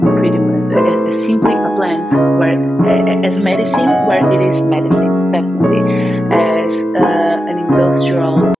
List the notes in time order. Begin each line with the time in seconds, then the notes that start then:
0.02 B2 F#3 A3 D#4 G#4
0.06 C#5
0.73 A3 E4 G4 B4 C5
1.42 G#3 D#4 F#4 B4 G#5
2.11 C#3 C#4 F4 B4 D#5
2.79 F#3 C#4 G#4
2.84 A4 E5
3.52 C#5 E5
3.74 E5 G#5
3.87 D#5 F#5
4.09 C#5 E5
4.21 C#3 C#4 E4 B4 D#5
4.90 F#3 C#4 G#4 A#4 E5
5.60 B2 F#3 A3 D#4 G#4 C#5
6.29 A3 E4 G4 B4 C5
6.99 G#3 D#4 F#4 B4 G#5
7.69 C#3 C#4 F4 B4 D#5
8.36 F#3 C#4 G#4
8.42 A4 E5